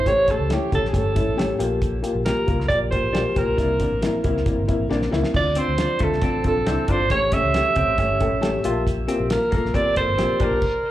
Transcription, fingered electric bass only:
0.06 0.31 A1 loud
0.39 0.55 C#2 medium
0.72 0.81 C#2 medium
0.82 0.91 A1 medium
0.94 1.19 G1 medium
1.27 1.52 A1 medium
1.60 2.01 A#1 medium
2.15 2.32 A#1 medium
2.48 2.57 C2 medium
2.59 2.68 C2 medium
2.70 2.95 A#1 medium
3.04 3.12 A1 medium
3.15 3.23 A#1 medium
3.36 3.45 A#1 medium
3.48 3.56 B1 medium
3.58 3.83 C2 medium
3.92 4.08 A1 medium
4.25 4.33 C2 medium
4.36 4.44 C2 medium
4.46 4.55 A1 medium
4.58 4.66 G1 medium
4.80 4.88 A1 medium
4.90 5.07 A#1 medium
5.13 5.21 C#2 medium
5.35 5.59 D2 medium
5.68 5.84 D2 medium
6.01 6.09 D2 medium
6.12 6.20 C2 medium
6.22 6.47 A1 medium
6.56 6.64 A#1 medium
6.67 6.75 C2 medium
6.89 6.97 G1 medium
7.00 7.08 G#1 medium
7.10 7.35 A1 medium
7.44 7.60 C#2 medium
7.77 7.85 C#2 medium
7.88 7.96 A1 medium
7.98 8.23 G1 medium
8.32 8.57 A1 medium
8.65 9.06 A#1 medium
9.20 9.36 A#1 medium
9.53 9.61 A#1 medium
9.64 9.72 A#1 medium
9.75 9.99 A1 medium
10.08 10.16 G1 medium
10.18 10.27 A#1 medium
10.41 10.49 A#1 medium
10.51 10.59 B1 medium

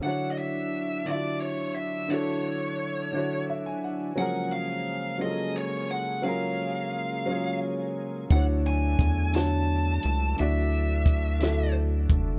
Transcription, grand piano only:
0.01 0.76 D3 medium
0.01 0.77 D4 medium
0.01 0.77 E4 medium
0.06 0.78 F#4 medium
0.06 0.79 C#5 medium
1.05 1.79 D3 medium
1.05 1.80 D4 medium
1.05 1.81 E4 medium
1.09 1.14 F4 soft
1.09 1.82 E5 medium
1.16 1.85 F#4 medium
2.08 2.83 D3 medium
2.08 2.83 D4 medium
2.08 2.84 E4 medium
2.12 2.85 F#4 medium
2.12 2.85 A4 medium
3.12 3.86 D3 medium
3.12 3.87 D4 medium
3.12 3.88 E4 medium
3.17 3.88 F#4 medium
3.17 3.89 C#5 medium
3.50 3.65 E5 medium
3.66 3.82 G#5 medium
3.84 4.15 F#5 medium
4.16 4.91 F3 medium
4.16 4.90 F#3 medium
4.16 4.90 C#4 medium
4.20 4.92 G#4 medium
4.20 4.92 A#4 medium
5.18 5.93 F#3 medium
5.18 5.93 C#4 medium
5.18 5.94 F4 medium
5.22 5.95 G#4 medium
5.22 5.28 A4 medium
5.30 5.99 A#4 medium
6.22 6.96 F#3 medium
6.22 6.97 C#4 medium
6.22 6.98 F4 medium
6.26 6.98 G#4 medium
6.26 6.99 A#4 medium
7.26 8.00 F#3 medium
7.26 8.01 C#4 medium
7.26 8.02 F4 medium
7.30 8.02 G#4 medium
7.30 8.03 C#5 medium
8.30 9.04 D3 medium
8.30 9.05 D4 medium
8.30 9.05 E4 medium
8.34 9.06 F#4 medium
8.34 9.07 C#5 medium
9.33 10.07 D3 medium
9.33 10.08 D4 medium
9.33 10.08 E4 medium
9.37 10.09 F#4 medium
9.37 10.10 C#5 medium
10.36 11.10 D3 medium
10.36 11.11 D4 medium
10.36 11.12 E4 medium
10.41 11.13 F#4 medium
10.41 11.13 D5 medium
11.39 12.14 D3 medium
11.39 12.14 D4 medium
11.39 12.15 E4 medium
11.43 12.16 F#4 medium
11.43 12.16 A4 medium

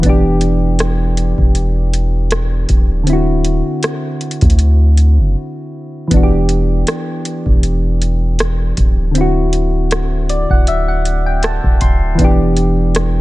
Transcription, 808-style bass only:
0.04 1.34 E1 loud
1.38 2.66 E1 loud
2.70 3.62 D1 loud
4.42 5.19 D2 loud
5.18 5.35 F#1 loud
6.11 6.84 E1 loud
7.46 8.73 E1 medium
8.78 10.46 D1 loud
10.50 11.60 D1 loud
11.64 11.80 D1 loud
11.81 12.18 D1 loud
12.19 13.21 E1 loud

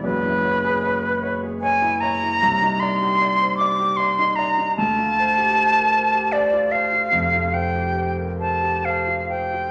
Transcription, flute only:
0.04 1.34 B4 loud
1.62 2.02 G#5 loud
2.01 2.81 A#5 loud
2.80 3.57 C6 loud
3.58 3.98 D6 medium
3.97 4.37 C6 loud
4.36 4.76 A#5 medium
4.77 6.34 A5 loud
6.32 6.73 D5 medium
6.72 7.55 F5 loud
7.54 8.16 G5 medium
8.40 8.86 A5 medium
8.85 9.29 F5 medium
9.29 9.70 G5 medium

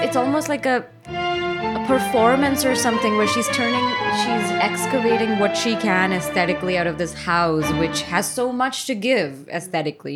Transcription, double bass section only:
0.25 0.90 A1 medium
1.06 1.14 D2 medium
1.33 1.41 D2 medium
1.61 1.69 D2 medium
1.88 1.96 F2 medium
2.14 2.22 F2 medium
2.41 2.49 F2 medium
2.68 2.76 G2 medium
2.95 3.03 G2 medium
3.21 3.29 G2 medium
3.48 3.56 G#1 medium
3.74 3.82 G#1 medium
4.01 4.09 G#1 medium
4.28 5.89 A1 medium
5.92 7.39 D2 soft
7.63 7.94 D2 medium

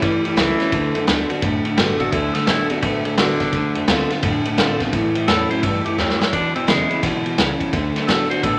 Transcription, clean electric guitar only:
0.02 0.23 A2 medium
0.02 0.23 E3 medium
0.25 0.36 A2 medium
0.25 0.37 E3 medium
0.37 0.58 A2 medium
0.37 0.58 F#3 medium
0.61 0.72 A2 medium
0.61 0.72 F#3 medium
0.73 0.93 D3 medium
0.73 0.93 A3 medium
0.95 1.06 D3 medium
0.95 1.06 A3 medium
1.07 1.28 D3 medium
1.07 1.28 B3 loud
1.30 1.41 D3 medium
1.30 1.42 B3 medium
1.42 1.63 D3 medium
1.42 1.63 A3 medium
1.65 1.76 D3 medium
1.65 1.77 A3 medium
1.77 1.98 D3 medium
1.77 1.98 B3 loud
1.99 2.11 D3 medium
1.99 2.12 B3 medium
2.12 2.33 D3 medium
2.12 2.33 A3 medium
2.35 2.46 D3 medium
2.35 2.47 A3 medium
2.47 2.68 D3 medium
2.47 2.68 B3 medium
2.70 2.82 D3 medium
2.70 2.82 B3 medium
2.83 3.03 D3 loud
2.83 3.03 A3 loud
3.05 3.16 D3 medium
3.05 3.17 A3 medium
3.17 3.38 D3 medium
3.17 3.38 B3 medium
3.40 3.52 D3 medium
3.40 3.52 B3 medium
3.53 3.73 D3 medium
3.53 3.73 A3 medium
3.75 3.87 D3 medium
3.75 3.87 A3 medium
3.88 4.08 D3 medium
3.88 4.09 B3 medium
4.11 4.22 D3 medium
4.11 4.22 B3 medium
4.23 4.43 D3 loud
4.23 4.44 A3 medium
4.46 4.57 D3 medium
4.46 4.57 A3 medium
4.59 4.79 D3 medium
4.59 4.79 B3 medium
4.81 4.92 D3 medium
4.81 4.92 B3 medium
4.93 5.13 A2 medium
4.93 5.13 E3 medium
5.16 5.27 A2 medium
5.16 5.27 E3 medium
5.28 5.48 A2 medium
5.28 5.48 F#3 medium
5.50 5.62 A2 medium
5.50 5.62 F#3 medium
5.63 5.83 A2 medium
5.63 5.83 E3 medium
5.85 5.97 A2 medium
5.85 5.97 E3 medium
5.98 6.18 A2 medium
5.98 6.18 F#3 medium
6.20 6.32 A2 medium
6.20 6.32 F#3 medium
6.33 6.53 E2 medium
6.33 6.53 B2 medium
6.55 6.66 E2 medium
6.55 6.67 B2 loud
6.68 6.88 E2 medium
6.68 6.88 C#3 loud
6.90 7.02 E2 medium
6.90 7.02 C#3 medium
7.03 7.23 E2 medium
7.03 7.23 B2 loud
7.26 7.37 E2 medium
7.26 7.37 B2 medium
7.38 7.58 E2 medium
7.38 7.59 C#3 medium
7.60 7.72 E2 medium
7.60 7.72 C#3 medium
7.73 7.93 D3 medium
7.73 7.93 A3 medium
7.96 8.07 D3 medium
7.96 8.07 A3 medium
8.08 8.28 D3 medium
8.08 8.29 B3 loud
8.30 8.42 D3 medium
8.30 8.42 B3 medium
8.43 8.58 D3 medium
8.43 8.58 A3 loud

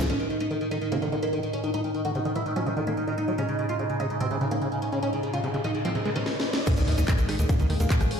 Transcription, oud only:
0.10 0.15 C#4 medium
0.20 0.25 D#3 medium
0.30 0.36 D#3 medium
0.40 0.46 D#4 medium
0.51 0.56 D#3 medium
0.61 0.67 D#3 medium
0.71 0.77 D#4 medium
0.81 0.87 D#3 medium
0.92 0.97 A#3 medium
1.02 1.08 D#3 medium
1.12 1.18 D#3 medium
1.23 1.28 A#3 medium
1.33 1.39 D#3 medium
1.43 1.49 D#3 medium
1.53 1.59 C#4 medium
1.64 1.69 D#3 medium
1.74 1.80 D#4 medium
1.84 1.90 D#3 medium
1.95 2.00 D#3 medium
2.05 2.10 F#4 medium
2.15 2.21 D#3 medium
2.25 2.31 D#3 medium
2.36 2.41 E4 medium
2.46 2.51 D#3 medium
2.56 2.62 C#4 medium
2.66 2.72 D#3 medium
2.77 2.82 D#3 medium
2.87 2.93 A#3 medium
2.97 3.03 D#3 medium
3.07 3.13 D#3 medium
3.18 3.23 D#4 medium
3.28 3.34 D#3 medium
3.38 3.44 C#4 loud
3.49 3.54 C#3 medium
3.59 3.64 C#3 medium
3.69 3.75 F4 medium
3.79 3.85 C#3 medium
3.90 3.95 C#3 medium
4.00 4.06 D#4 medium
4.10 4.16 C#3 medium
4.20 4.26 C4 medium
4.31 4.36 C#3 medium
4.41 4.47 C#3 medium
4.51 4.57 A#3 loud
4.62 4.67 C#3 medium
4.72 4.78 C#3 medium
4.82 4.88 C#4 medium
4.92 4.98 C#3 medium
5.03 5.08 C#4 medium
5.13 5.19 C#3 medium
5.23 5.29 C#3 medium
5.33 5.39 F4 medium
5.44 5.49 C#3 medium
5.54 5.60 C#3 medium
5.64 5.70 D#4 medium
5.75 5.80 C#3 medium
5.85 5.91 C4 loud
5.95 6.01 C#3 medium
6.05 6.11 C#3 medium
6.16 6.21 C#4 loud
6.67 6.73 C#4 loud
6.77 6.83 D#3 medium
6.88 6.93 D#3 medium
6.98 7.03 D#4 medium
7.08 7.14 D#3 medium
7.18 7.24 D#3 medium
7.29 7.34 D#4 medium
7.39 7.45 D#3 medium
7.49 7.55 A#3 loud
7.60 7.65 D#3 medium
7.70 7.75 D#3 medium
7.80 7.86 A#3 loud
7.90 7.96 D#3 medium
8.01 8.06 D#3 medium
8.11 8.17 C#4 medium

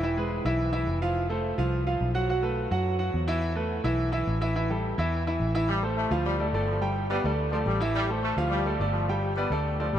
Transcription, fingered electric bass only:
0.00 0.39 E1 medium
0.45 0.84 B1 medium
0.87 1.52 F1 medium
1.58 1.97 C2 medium
2.01 2.66 B1 medium
2.71 3.10 F#2 loud
3.14 3.79 E2 medium
3.84 4.24 B1 medium
4.27 4.92 A1 medium
4.98 5.37 E2 loud
5.40 6.05 A1 medium
6.11 6.50 D2 medium
6.53 7.19 G1 medium
7.24 7.64 D2 medium
7.66 8.32 A1 loud
8.37 8.77 D2 medium
8.80 9.45 G1 medium
9.50 9.90 D2 loud
9.93 9.98 A1 medium

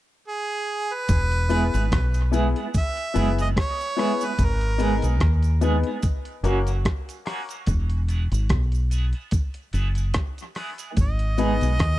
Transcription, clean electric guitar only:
1.50 1.63 G#3 medium
1.50 1.63 B3 medium
1.50 1.64 E4 medium
1.50 1.64 G#4 medium
1.74 1.82 G#3 soft
1.74 1.82 B3 medium
1.74 1.82 E4 medium
1.74 1.82 G#4 medium
2.34 2.46 G#3 medium
2.34 2.46 B3 medium
2.34 2.46 E4 medium
2.34 2.47 G#4 medium
2.57 2.65 G#3 medium
2.57 2.65 B3 medium
2.57 2.64 E4 medium
2.57 2.64 G#4 medium
3.15 3.28 G#3 medium
3.15 3.28 B3 medium
3.15 3.29 E4 medium
3.15 3.29 G#4 loud
3.39 3.47 G#3 medium
3.39 3.47 B3 medium
3.39 3.47 E4 medium
3.39 3.46 G#4 medium
3.98 4.11 G#3 medium
3.98 4.11 B3 medium
3.98 4.11 E4 medium
3.98 4.11 G#4 medium
4.22 4.30 G#3 medium
4.22 4.29 B3 medium
4.22 4.29 E4 medium
4.22 4.29 G#4 medium
4.80 4.93 G#3 medium
4.80 4.93 B3 medium
4.80 4.93 D#4 medium
4.80 4.94 G#4 medium
5.03 5.12 G#3 soft
5.03 5.12 B3 soft
5.03 5.11 D#4 soft
5.03 5.11 G#4 medium
5.63 5.76 G#3 medium
5.63 5.76 B3 medium
5.63 5.76 D#4 medium
5.63 5.76 G#4 medium
5.87 5.95 G#3 medium
5.87 5.94 B3 medium
5.87 5.94 D#4 medium
5.87 5.94 G#4 medium
6.45 6.58 F#3 medium
6.45 6.58 A#3 medium
6.45 6.59 C#4 medium
6.45 6.58 F#4 medium
6.68 6.76 F#3 soft
6.68 6.76 A#3 soft
6.68 6.76 C#4 medium
6.68 6.76 F#4 medium
7.27 7.40 F#3 medium
7.27 7.40 A#3 medium
7.27 7.41 C#4 medium
7.27 7.41 F#4 medium
7.50 7.59 F#3 soft
7.50 7.59 A#3 medium
7.50 7.58 C#4 medium
7.50 7.58 F#4 medium
8.09 8.23 G#3 medium
8.09 8.23 B3 medium
8.09 8.23 E4 medium
8.09 8.23 G#4 medium
8.33 8.41 G#3 soft
8.33 8.41 B3 medium
8.33 8.41 E4 medium
8.33 8.41 G#4 medium
8.92 9.05 G#3 medium
8.92 9.05 B3 medium
8.92 9.05 E4 medium
8.92 9.06 G#4 medium
9.14 9.23 G#3 medium
9.14 9.23 B3 medium
9.14 9.23 E4 medium
9.14 9.23 G#4 medium
9.73 9.87 G#3 medium
9.73 9.87 B3 medium
9.73 9.88 E4 loud
9.73 9.87 G#4 medium
9.96 10.06 G#3 medium
9.96 10.06 B3 medium
9.96 10.05 E4 medium
9.96 10.05 G#4 medium
10.56 10.69 G#3 medium
10.56 10.70 B3 medium
10.56 10.70 E4 medium
10.56 10.70 G#4 medium
10.80 10.89 G#3 medium
10.80 10.88 B3 medium
10.80 10.88 E4 medium
10.80 10.88 G#4 medium
11.39 11.52 G#3 medium
11.39 11.52 B3 medium
11.39 11.53 D#4 medium
11.39 11.53 G#4 medium
11.62 11.71 G#3 medium
11.62 11.71 B3 medium
11.62 11.71 D#4 medium
11.62 11.71 G#4 medium

